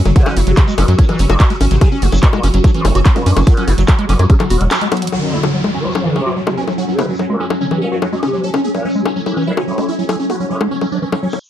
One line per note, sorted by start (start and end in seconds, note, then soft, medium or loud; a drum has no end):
0.00 5.11 F#3 medium
0.00 5.14 F#4 medium
0.06 0.13 F#1 medium
0.06 0.10 F#3 medium
0.06 0.12 F#3 medium
0.06 closed hi-hat medium
0.06 high bongo soft
0.16 0.23 F#3 medium
0.16 0.22 F#4 loud
0.16 kick loud
0.16 closed hi-hat medium
0.26 0.32 F#3 medium
0.26 0.38 C#4 medium
0.26 high bongo medium
0.37 0.44 F#1 medium
0.37 0.41 G#3 loud
0.37 0.43 E4 medium
0.37 open hi-hat loud
0.47 0.54 F#1 medium
0.47 0.52 F#3 medium
0.47 0.53 F#3 medium
0.47 closed hi-hat medium
0.57 0.60 F#3 medium
0.57 0.63 F#3 medium
0.57 kick loud
0.57 clap loud
0.57 closed hi-hat medium
0.57 high bongo soft
0.68 0.74 G#3 loud
0.78 0.85 F#1 medium
0.78 0.84 F#3 medium
0.78 0.83 C#4 loud
0.78 open hi-hat medium
0.78 high bongo medium
0.88 0.95 F#2 medium
0.88 0.93 F#3 medium
0.88 0.94 F#3 medium
0.88 closed hi-hat medium
0.99 1.06 F#3 medium
0.99 1.05 C#4 medium
0.99 kick loud
0.99 closed hi-hat medium
1.09 1.21 E3 loud
1.09 1.15 F#3 medium
1.09 closed hi-hat soft
1.09 high bongo soft
1.19 1.26 F#1 medium
1.19 1.24 G#3 loud
1.19 1.25 C#4 loud
1.19 open hi-hat loud
1.30 1.37 F#1 medium
1.30 1.36 F#3 medium
1.30 1.34 F#4 loud
1.30 closed hi-hat medium
1.30 high bongo medium
1.40 1.45 F#3 medium
1.40 1.46 F#3 medium
1.40 kick loud
1.40 clap loud
1.40 closed hi-hat medium
1.50 1.56 F#3 medium
1.50 1.53 G#3 loud
1.50 closed hi-hat soft
1.61 1.68 G#1 medium
1.61 1.65 C#4 loud
1.61 1.67 C#4 medium
1.61 open hi-hat medium
1.61 high bongo soft
1.71 1.78 G#1 medium
1.71 1.76 F#3 medium
1.71 1.77 F#3 medium
1.71 closed hi-hat medium
1.81 1.88 F#3 medium
1.81 1.87 G#4 loud
1.81 kick loud
1.81 closed hi-hat medium
1.81 high bongo medium
1.92 1.98 C#4 medium
1.92 2.04 C#4 medium
2.02 2.09 F#1 medium
2.02 2.07 G#3 loud
2.02 2.08 F#4 medium
2.02 open hi-hat medium
2.12 2.19 F#1 medium
2.12 2.17 F#3 medium
2.12 2.18 C#4 medium
2.12 closed hi-hat medium
2.12 high bongo soft
2.23 2.26 F#3 medium
2.23 2.29 C#4 medium
2.23 kick loud
2.23 clap loud
2.23 closed hi-hat medium
2.33 2.40 G#3 loud
2.33 high bongo medium
2.43 2.50 F#1 loud
2.43 2.48 C#4 loud
2.43 2.49 C#4 medium
2.43 open hi-hat medium
2.54 2.61 F#1 medium
2.54 2.58 F#3 medium
2.54 2.60 C#4 medium
2.54 closed hi-hat medium
2.64 2.71 F#3 medium
2.64 2.70 D4 medium
2.64 kick loud
2.64 closed hi-hat medium
2.64 high bongo soft
2.75 2.86 E3 loud
2.75 2.80 C#4 medium
2.75 closed hi-hat soft
2.85 2.92 F#1 medium
2.85 2.89 G#3 loud
2.85 2.91 C#4 loud
2.85 open hi-hat loud
2.85 high bongo medium
2.95 3.02 F#1 medium
2.95 3.01 C#4 medium
2.95 3.00 F#4 loud
2.95 closed hi-hat medium
3.06 3.10 F#3 medium
3.06 3.11 C#4 medium
3.06 kick loud
3.06 clap loud
3.06 closed hi-hat medium
3.16 3.19 G#3 loud
3.16 3.22 C#4 medium
3.16 closed hi-hat soft
3.16 high bongo soft
3.26 3.33 F#2 loud
3.26 3.31 C#4 loud
3.26 3.32 D4 medium
3.26 open hi-hat medium
3.37 3.44 F#1 medium
3.37 3.41 F#3 medium
3.37 3.43 C#4 medium
3.37 closed hi-hat medium
3.37 high bongo medium
3.47 3.54 F#3 medium
3.47 3.53 F#4 loud
3.47 kick loud
3.47 closed hi-hat medium
3.57 3.63 F#3 medium
3.57 3.69 C#4 medium
3.57 closed hi-hat soft
3.68 3.75 F#1 medium
3.68 3.72 G#3 loud
3.68 3.74 E4 medium
3.68 open hi-hat loud
3.68 high bongo soft
3.78 3.85 F#1 medium
3.78 3.83 F#3 medium
3.78 3.84 F#3 medium
3.78 closed hi-hat medium
3.88 3.91 F#3 medium
3.88 3.94 F#3 medium
3.88 kick loud
3.88 clap loud
3.88 closed hi-hat medium
3.88 high bongo medium
3.99 4.06 G#3 loud
3.99 closed hi-hat soft
4.09 4.16 F#1 loud
4.09 4.15 F#3 medium
4.09 4.14 C#4 loud
4.09 open hi-hat medium
4.19 4.26 F#2 medium
4.19 4.24 F#3 medium
4.19 4.25 F#3 medium
4.19 closed hi-hat medium
4.19 high bongo soft
4.30 4.37 F#3 medium
4.30 4.36 C#4 medium
4.30 kick loud
4.30 closed hi-hat medium
4.40 4.43 E3 loud
4.40 4.46 F#3 medium
4.40 clap soft
4.40 closed hi-hat soft
4.40 high bongo medium
4.50 4.57 E1 medium
4.50 4.56 B3 medium
4.50 4.57 F#4 loud
4.50 open hi-hat loud
4.61 4.68 E1 medium
4.61 4.67 F#3 medium
4.61 4.63 G#3 medium
4.61 closed hi-hat medium
4.71 4.77 F#3 medium
4.71 4.74 C#4 loud
4.71 clap loud
4.71 closed hi-hat medium
4.71 high bongo soft
4.81 4.87 F#3 medium
4.81 4.88 G#3 medium
4.81 closed hi-hat soft
4.92 5.04 F#3 medium
4.92 4.98 B3 medium
4.92 closed hi-hat medium
4.92 high bongo medium
4.97 closed hi-hat medium
5.02 5.09 E3 medium
5.02 5.08 F#3 medium
5.02 closed hi-hat medium
5.07 closed hi-hat medium
5.12 5.19 F#3 medium
5.12 11.39 F#3 medium
5.12 11.39 C#4 medium
5.12 5.18 F#4 loud
5.12 high bongo soft
5.12 downlifter medium
5.23 5.29 F#3 medium
5.23 5.35 C#4 medium
5.33 5.38 G#3 loud
5.33 5.39 E4 medium
5.43 5.49 F#3 medium
5.43 5.48 F#3 medium
5.43 high bongo medium
5.54 5.60 F#3 medium
5.54 5.57 F#3 medium
5.64 5.71 G#3 loud
5.64 high bongo soft
5.74 5.80 F#3 medium
5.74 5.79 C#4 loud
5.85 5.89 F#3 medium
5.85 5.91 F#3 medium
5.95 6.02 F#3 medium
5.95 6.01 C#4 medium
5.95 high bongo medium
6.06 6.17 E3 loud
6.06 6.11 F#3 medium
6.16 6.20 G#3 loud
6.16 6.22 C#4 medium
6.16 high bongo soft
6.26 6.32 F#3 medium
6.26 6.31 F#4 loud
6.37 6.41 F#3 medium
6.37 6.43 F#3 medium
6.47 6.53 F#3 medium
6.47 6.50 G#3 loud
6.47 high bongo medium
6.57 6.62 C#4 loud
6.57 6.63 C#4 medium
6.68 6.74 F#3 medium
6.68 6.72 F#3 medium
6.68 high bongo soft
6.78 6.85 F#3 medium
6.78 6.84 F#4 loud
6.88 6.94 F#3 medium
6.88 7.00 C#4 medium
6.99 7.03 G#3 loud
6.99 7.05 E4 medium
6.99 high bongo medium
7.09 7.14 F#3 medium
7.09 7.15 F#3 medium
7.19 7.22 F#3 medium
7.19 7.25 F#3 medium
7.19 high bongo soft
7.30 7.37 G#3 loud
7.40 7.46 F#3 medium
7.40 7.45 C#4 loud
7.50 7.55 F#3 medium
7.50 7.56 F#3 medium
7.50 high bongo medium
7.61 7.68 F#3 medium
7.61 7.67 C#4 medium
7.71 7.83 E3 loud
7.71 7.77 F#3 medium
7.71 high bongo soft
7.81 7.86 G#3 loud
7.81 7.87 C#4 medium
7.92 7.98 F#3 medium
7.92 7.96 F#4 loud
8.02 8.08 F#3 medium
8.02 8.07 F#3 medium
8.02 high bongo medium
8.12 8.18 F#3 medium
8.12 8.15 G#3 loud
8.23 8.27 C#4 loud
8.23 8.29 C#4 medium
8.23 high bongo soft
8.33 8.39 F#3 medium
8.33 8.38 F#3 medium
8.43 8.50 F#3 medium
8.43 8.49 A4 loud
8.54 8.60 C#4 medium
8.54 8.66 C#4 medium
8.54 high bongo medium
8.64 8.69 G#3 loud
8.64 8.70 G#4 medium
8.75 8.79 F#3 medium
8.75 8.80 C#4 medium
8.75 high bongo soft
8.85 8.88 F#3 medium
8.85 8.91 C#4 medium
8.95 9.02 G#3 loud
9.06 9.10 C#4 loud
9.06 9.12 C#4 medium
9.06 high bongo medium
9.16 9.20 F#3 medium
9.16 9.22 C#4 medium
9.26 9.33 F#3 medium
9.26 9.32 E4 medium
9.26 high bongo soft
9.37 9.48 E3 loud
9.37 9.43 C#4 medium
9.47 9.51 G#3 loud
9.47 9.53 E4 medium
9.57 9.63 C#4 medium
9.57 9.62 F#4 loud
9.57 high bongo medium
9.68 9.72 F#3 medium
9.68 9.74 C#4 medium
9.78 9.81 G#3 loud
9.78 9.84 C#4 medium
9.78 high bongo soft
9.88 9.93 C#4 loud
9.88 9.94 E4 medium
9.99 10.03 F#3 medium
9.99 10.05 C#4 medium
10.09 10.16 F#3 medium
10.09 10.15 G#4 loud
10.09 high bongo medium
10.19 10.31 C#4 medium
10.19 10.25 C#4 medium
10.30 10.34 G#3 loud
10.30 10.36 F#4 medium
10.30 high bongo soft
10.40 10.45 F#3 medium
10.40 10.46 C#4 medium
10.50 10.53 F#3 medium
10.50 10.56 C#4 medium
10.61 10.68 G#3 loud
10.61 high bongo medium
10.71 10.76 C#4 loud
10.71 10.77 C#4 medium
10.81 10.86 F#3 medium
10.81 10.87 C#4 medium
10.81 high bongo soft
10.92 10.99 F#3 medium
10.92 10.98 D4 medium
11.02 11.05 E3 loud
11.02 11.08 C#4 medium
11.12 11.15 F#3 medium
11.12 11.18 C#4 medium
11.12 high bongo medium
11.23 11.27 F#3 loud
11.23 11.29 C#4 medium
11.33 11.39 C#4 medium
11.33 11.36 C#4 medium
11.33 high bongo soft